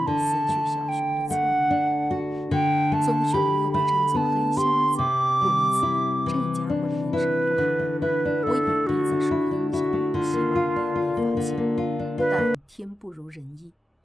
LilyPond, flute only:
\new Staff \with { instrumentName = "Flute" } { \time 6/8 \key c \lydian \tempo 4. = 48 a''4 g''8 fis''4 r8 | g''8 a''8 b''8 b''8 a''8 c'''8 | d'''2 r8 b'8~ | b'8 b'8 a'8 fis'4 fis'8 |
f'2 r8 b'8 | }